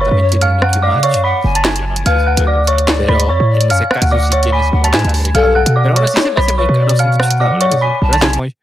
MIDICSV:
0, 0, Header, 1, 5, 480
1, 0, Start_track
1, 0, Tempo, 410959
1, 485, Time_signature, 4, 2, 24, 8
1, 9807, End_track
2, 0, Start_track
2, 0, Title_t, "Synth bell"
2, 0, Program_c, 0, 98
2, 5, Note_on_c, 0, 85, 70
2, 15, Note_on_c, 0, 73, 60
2, 456, Note_off_c, 0, 85, 0
2, 461, Note_off_c, 0, 73, 0
2, 485, Note_on_c, 0, 89, 99
2, 494, Note_on_c, 0, 77, 69
2, 691, Note_off_c, 0, 89, 0
2, 696, Note_off_c, 0, 77, 0
2, 725, Note_on_c, 0, 90, 77
2, 735, Note_on_c, 0, 78, 62
2, 931, Note_off_c, 0, 90, 0
2, 937, Note_off_c, 0, 78, 0
2, 963, Note_on_c, 0, 86, 90
2, 973, Note_on_c, 0, 74, 66
2, 1170, Note_off_c, 0, 86, 0
2, 1176, Note_off_c, 0, 74, 0
2, 1204, Note_on_c, 0, 85, 81
2, 1213, Note_on_c, 0, 73, 59
2, 1411, Note_off_c, 0, 85, 0
2, 1416, Note_off_c, 0, 73, 0
2, 1444, Note_on_c, 0, 83, 85
2, 1454, Note_on_c, 0, 95, 60
2, 1789, Note_off_c, 0, 83, 0
2, 1794, Note_off_c, 0, 95, 0
2, 1813, Note_on_c, 0, 81, 78
2, 1821, Note_on_c, 0, 93, 62
2, 1909, Note_off_c, 0, 81, 0
2, 1914, Note_off_c, 0, 93, 0
2, 1924, Note_on_c, 0, 80, 78
2, 1934, Note_on_c, 0, 92, 65
2, 2376, Note_off_c, 0, 80, 0
2, 2380, Note_off_c, 0, 92, 0
2, 2405, Note_on_c, 0, 89, 98
2, 2414, Note_on_c, 0, 77, 79
2, 2611, Note_off_c, 0, 89, 0
2, 2616, Note_off_c, 0, 77, 0
2, 2644, Note_on_c, 0, 90, 79
2, 2654, Note_on_c, 0, 78, 62
2, 2851, Note_off_c, 0, 90, 0
2, 2856, Note_off_c, 0, 78, 0
2, 2884, Note_on_c, 0, 86, 75
2, 2895, Note_on_c, 0, 74, 59
2, 3091, Note_off_c, 0, 86, 0
2, 3097, Note_off_c, 0, 74, 0
2, 3125, Note_on_c, 0, 85, 68
2, 3134, Note_on_c, 0, 73, 56
2, 3576, Note_off_c, 0, 85, 0
2, 3581, Note_off_c, 0, 73, 0
2, 3604, Note_on_c, 0, 83, 78
2, 3613, Note_on_c, 0, 95, 59
2, 3811, Note_off_c, 0, 83, 0
2, 3816, Note_off_c, 0, 95, 0
2, 3845, Note_on_c, 0, 85, 74
2, 3854, Note_on_c, 0, 73, 58
2, 4296, Note_off_c, 0, 85, 0
2, 4301, Note_off_c, 0, 73, 0
2, 4324, Note_on_c, 0, 89, 89
2, 4334, Note_on_c, 0, 77, 76
2, 4531, Note_off_c, 0, 89, 0
2, 4536, Note_off_c, 0, 77, 0
2, 4565, Note_on_c, 0, 90, 77
2, 4574, Note_on_c, 0, 78, 62
2, 4771, Note_off_c, 0, 90, 0
2, 4777, Note_off_c, 0, 78, 0
2, 4805, Note_on_c, 0, 86, 83
2, 4813, Note_on_c, 0, 74, 72
2, 5011, Note_off_c, 0, 86, 0
2, 5016, Note_off_c, 0, 74, 0
2, 5046, Note_on_c, 0, 85, 79
2, 5055, Note_on_c, 0, 73, 62
2, 5252, Note_off_c, 0, 85, 0
2, 5257, Note_off_c, 0, 73, 0
2, 5283, Note_on_c, 0, 83, 81
2, 5292, Note_on_c, 0, 95, 69
2, 5629, Note_off_c, 0, 83, 0
2, 5633, Note_off_c, 0, 95, 0
2, 5651, Note_on_c, 0, 81, 76
2, 5661, Note_on_c, 0, 93, 61
2, 5749, Note_off_c, 0, 81, 0
2, 5754, Note_off_c, 0, 93, 0
2, 5764, Note_on_c, 0, 80, 90
2, 5774, Note_on_c, 0, 92, 64
2, 6215, Note_off_c, 0, 80, 0
2, 6220, Note_off_c, 0, 92, 0
2, 6244, Note_on_c, 0, 89, 96
2, 6253, Note_on_c, 0, 77, 76
2, 6451, Note_off_c, 0, 89, 0
2, 6456, Note_off_c, 0, 77, 0
2, 6484, Note_on_c, 0, 90, 86
2, 6494, Note_on_c, 0, 78, 65
2, 6691, Note_off_c, 0, 90, 0
2, 6696, Note_off_c, 0, 78, 0
2, 6725, Note_on_c, 0, 86, 73
2, 6734, Note_on_c, 0, 74, 58
2, 6931, Note_off_c, 0, 86, 0
2, 6936, Note_off_c, 0, 74, 0
2, 6965, Note_on_c, 0, 85, 70
2, 6974, Note_on_c, 0, 73, 58
2, 7416, Note_off_c, 0, 85, 0
2, 7420, Note_off_c, 0, 73, 0
2, 7444, Note_on_c, 0, 83, 79
2, 7454, Note_on_c, 0, 95, 60
2, 7651, Note_off_c, 0, 83, 0
2, 7656, Note_off_c, 0, 95, 0
2, 7685, Note_on_c, 0, 85, 70
2, 7695, Note_on_c, 0, 73, 56
2, 8136, Note_off_c, 0, 85, 0
2, 8141, Note_off_c, 0, 73, 0
2, 8165, Note_on_c, 0, 89, 89
2, 8174, Note_on_c, 0, 77, 76
2, 8371, Note_off_c, 0, 89, 0
2, 8376, Note_off_c, 0, 77, 0
2, 8403, Note_on_c, 0, 90, 75
2, 8413, Note_on_c, 0, 78, 61
2, 8610, Note_off_c, 0, 90, 0
2, 8616, Note_off_c, 0, 78, 0
2, 8645, Note_on_c, 0, 86, 88
2, 8655, Note_on_c, 0, 74, 67
2, 8851, Note_off_c, 0, 86, 0
2, 8857, Note_off_c, 0, 74, 0
2, 8885, Note_on_c, 0, 85, 80
2, 8894, Note_on_c, 0, 73, 69
2, 9091, Note_off_c, 0, 85, 0
2, 9096, Note_off_c, 0, 73, 0
2, 9126, Note_on_c, 0, 83, 82
2, 9134, Note_on_c, 0, 95, 61
2, 9470, Note_off_c, 0, 83, 0
2, 9475, Note_off_c, 0, 95, 0
2, 9492, Note_on_c, 0, 81, 83
2, 9502, Note_on_c, 0, 93, 62
2, 9589, Note_off_c, 0, 81, 0
2, 9594, Note_off_c, 0, 93, 0
2, 9606, Note_on_c, 0, 80, 85
2, 9615, Note_on_c, 0, 92, 68
2, 9807, Note_off_c, 0, 80, 0
2, 9807, Note_off_c, 0, 92, 0
2, 9807, End_track
3, 0, Start_track
3, 0, Title_t, "Pan flute"
3, 0, Program_c, 1, 75
3, 5, Note_on_c, 1, 71, 84
3, 233, Note_off_c, 1, 71, 0
3, 245, Note_on_c, 1, 73, 89
3, 473, Note_off_c, 1, 73, 0
3, 965, Note_on_c, 1, 77, 81
3, 1416, Note_off_c, 1, 77, 0
3, 1446, Note_on_c, 1, 78, 90
3, 1673, Note_off_c, 1, 78, 0
3, 1686, Note_on_c, 1, 80, 88
3, 1913, Note_off_c, 1, 80, 0
3, 2405, Note_on_c, 1, 71, 109
3, 2856, Note_off_c, 1, 71, 0
3, 3364, Note_on_c, 1, 74, 88
3, 3816, Note_off_c, 1, 74, 0
3, 3845, Note_on_c, 1, 73, 88
3, 4073, Note_off_c, 1, 73, 0
3, 4085, Note_on_c, 1, 74, 84
3, 4312, Note_off_c, 1, 74, 0
3, 4805, Note_on_c, 1, 78, 85
3, 5256, Note_off_c, 1, 78, 0
3, 5286, Note_on_c, 1, 80, 78
3, 5513, Note_off_c, 1, 80, 0
3, 5525, Note_on_c, 1, 78, 88
3, 5753, Note_off_c, 1, 78, 0
3, 6246, Note_on_c, 1, 69, 118
3, 6696, Note_off_c, 1, 69, 0
3, 7207, Note_on_c, 1, 73, 96
3, 7657, Note_off_c, 1, 73, 0
3, 7685, Note_on_c, 1, 71, 83
3, 7913, Note_off_c, 1, 71, 0
3, 7925, Note_on_c, 1, 74, 88
3, 8153, Note_off_c, 1, 74, 0
3, 8646, Note_on_c, 1, 78, 91
3, 9096, Note_off_c, 1, 78, 0
3, 9126, Note_on_c, 1, 80, 86
3, 9353, Note_off_c, 1, 80, 0
3, 9365, Note_on_c, 1, 81, 83
3, 9593, Note_off_c, 1, 81, 0
3, 9807, End_track
4, 0, Start_track
4, 0, Title_t, "808-style bass"
4, 0, Program_c, 2, 38
4, 132, Note_on_c, 2, 42, 107
4, 1091, Note_on_c, 2, 49, 98
4, 1109, Note_off_c, 2, 42, 0
4, 1332, Note_on_c, 2, 42, 99
4, 1349, Note_off_c, 2, 49, 0
4, 1560, Note_off_c, 2, 42, 0
4, 1684, Note_on_c, 2, 30, 107
4, 2375, Note_off_c, 2, 30, 0
4, 2404, Note_on_c, 2, 38, 116
4, 2757, Note_off_c, 2, 38, 0
4, 2772, Note_on_c, 2, 38, 104
4, 3571, Note_off_c, 2, 38, 0
4, 3604, Note_on_c, 2, 38, 109
4, 3844, Note_on_c, 2, 41, 102
4, 3862, Note_off_c, 2, 38, 0
4, 3965, Note_off_c, 2, 41, 0
4, 3971, Note_on_c, 2, 45, 112
4, 4324, Note_on_c, 2, 42, 99
4, 4342, Note_off_c, 2, 45, 0
4, 4445, Note_off_c, 2, 42, 0
4, 4691, Note_on_c, 2, 38, 107
4, 5491, Note_off_c, 2, 38, 0
4, 5524, Note_on_c, 2, 38, 105
4, 5764, Note_on_c, 2, 45, 97
4, 5782, Note_off_c, 2, 38, 0
4, 5885, Note_off_c, 2, 45, 0
4, 5891, Note_on_c, 2, 38, 106
4, 6230, Note_off_c, 2, 38, 0
4, 6244, Note_on_c, 2, 35, 113
4, 6597, Note_off_c, 2, 35, 0
4, 6611, Note_on_c, 2, 47, 103
4, 7072, Note_off_c, 2, 47, 0
4, 7444, Note_on_c, 2, 35, 104
4, 7797, Note_off_c, 2, 35, 0
4, 7812, Note_on_c, 2, 47, 111
4, 8771, Note_on_c, 2, 54, 99
4, 8789, Note_off_c, 2, 47, 0
4, 9011, Note_on_c, 2, 47, 106
4, 9029, Note_off_c, 2, 54, 0
4, 9239, Note_off_c, 2, 47, 0
4, 9364, Note_on_c, 2, 35, 104
4, 9807, Note_off_c, 2, 35, 0
4, 9807, End_track
5, 0, Start_track
5, 0, Title_t, "Drums"
5, 371, Note_on_c, 9, 42, 75
5, 484, Note_off_c, 9, 42, 0
5, 484, Note_on_c, 9, 42, 76
5, 601, Note_off_c, 9, 42, 0
5, 724, Note_on_c, 9, 37, 101
5, 841, Note_off_c, 9, 37, 0
5, 852, Note_on_c, 9, 42, 100
5, 969, Note_off_c, 9, 42, 0
5, 1202, Note_on_c, 9, 42, 87
5, 1319, Note_off_c, 9, 42, 0
5, 1331, Note_on_c, 9, 42, 71
5, 1448, Note_off_c, 9, 42, 0
5, 1813, Note_on_c, 9, 42, 93
5, 1923, Note_off_c, 9, 42, 0
5, 1923, Note_on_c, 9, 38, 118
5, 1923, Note_on_c, 9, 39, 96
5, 1923, Note_on_c, 9, 42, 66
5, 2039, Note_off_c, 9, 42, 0
5, 2040, Note_off_c, 9, 38, 0
5, 2040, Note_off_c, 9, 39, 0
5, 2052, Note_on_c, 9, 42, 90
5, 2169, Note_off_c, 9, 42, 0
5, 2291, Note_on_c, 9, 42, 78
5, 2404, Note_off_c, 9, 42, 0
5, 2404, Note_on_c, 9, 42, 75
5, 2521, Note_off_c, 9, 42, 0
5, 2771, Note_on_c, 9, 42, 97
5, 2888, Note_off_c, 9, 42, 0
5, 3123, Note_on_c, 9, 42, 85
5, 3239, Note_off_c, 9, 42, 0
5, 3251, Note_on_c, 9, 42, 70
5, 3364, Note_on_c, 9, 39, 94
5, 3365, Note_on_c, 9, 38, 117
5, 3368, Note_off_c, 9, 42, 0
5, 3481, Note_off_c, 9, 38, 0
5, 3481, Note_off_c, 9, 39, 0
5, 3603, Note_on_c, 9, 37, 95
5, 3719, Note_off_c, 9, 37, 0
5, 3733, Note_on_c, 9, 42, 93
5, 3850, Note_off_c, 9, 42, 0
5, 4211, Note_on_c, 9, 42, 75
5, 4323, Note_off_c, 9, 42, 0
5, 4323, Note_on_c, 9, 42, 75
5, 4440, Note_off_c, 9, 42, 0
5, 4563, Note_on_c, 9, 37, 100
5, 4680, Note_off_c, 9, 37, 0
5, 4692, Note_on_c, 9, 42, 95
5, 4809, Note_off_c, 9, 42, 0
5, 5043, Note_on_c, 9, 42, 88
5, 5160, Note_off_c, 9, 42, 0
5, 5172, Note_on_c, 9, 42, 71
5, 5288, Note_off_c, 9, 42, 0
5, 5654, Note_on_c, 9, 42, 95
5, 5765, Note_off_c, 9, 42, 0
5, 5765, Note_on_c, 9, 38, 115
5, 5765, Note_on_c, 9, 39, 96
5, 5765, Note_on_c, 9, 42, 71
5, 5829, Note_off_c, 9, 42, 0
5, 5829, Note_on_c, 9, 42, 57
5, 5881, Note_off_c, 9, 39, 0
5, 5882, Note_off_c, 9, 38, 0
5, 5893, Note_off_c, 9, 42, 0
5, 5893, Note_on_c, 9, 42, 51
5, 5949, Note_off_c, 9, 42, 0
5, 5949, Note_on_c, 9, 42, 42
5, 6004, Note_on_c, 9, 46, 56
5, 6066, Note_off_c, 9, 42, 0
5, 6121, Note_off_c, 9, 46, 0
5, 6133, Note_on_c, 9, 42, 76
5, 6246, Note_off_c, 9, 42, 0
5, 6246, Note_on_c, 9, 42, 75
5, 6362, Note_off_c, 9, 42, 0
5, 6613, Note_on_c, 9, 42, 101
5, 6730, Note_off_c, 9, 42, 0
5, 6963, Note_on_c, 9, 42, 87
5, 7080, Note_off_c, 9, 42, 0
5, 7092, Note_on_c, 9, 42, 72
5, 7205, Note_on_c, 9, 38, 118
5, 7205, Note_on_c, 9, 39, 93
5, 7209, Note_off_c, 9, 42, 0
5, 7322, Note_off_c, 9, 38, 0
5, 7322, Note_off_c, 9, 39, 0
5, 7443, Note_on_c, 9, 37, 95
5, 7560, Note_off_c, 9, 37, 0
5, 7573, Note_on_c, 9, 42, 94
5, 7690, Note_off_c, 9, 42, 0
5, 8052, Note_on_c, 9, 42, 74
5, 8165, Note_off_c, 9, 42, 0
5, 8165, Note_on_c, 9, 42, 73
5, 8282, Note_off_c, 9, 42, 0
5, 8405, Note_on_c, 9, 37, 102
5, 8521, Note_off_c, 9, 37, 0
5, 8532, Note_on_c, 9, 42, 95
5, 8649, Note_off_c, 9, 42, 0
5, 8884, Note_on_c, 9, 42, 90
5, 9000, Note_off_c, 9, 42, 0
5, 9011, Note_on_c, 9, 42, 74
5, 9128, Note_off_c, 9, 42, 0
5, 9493, Note_on_c, 9, 42, 96
5, 9603, Note_off_c, 9, 42, 0
5, 9603, Note_on_c, 9, 42, 67
5, 9604, Note_on_c, 9, 38, 117
5, 9604, Note_on_c, 9, 39, 96
5, 9720, Note_off_c, 9, 39, 0
5, 9720, Note_off_c, 9, 42, 0
5, 9721, Note_off_c, 9, 38, 0
5, 9733, Note_on_c, 9, 42, 92
5, 9807, Note_off_c, 9, 42, 0
5, 9807, End_track
0, 0, End_of_file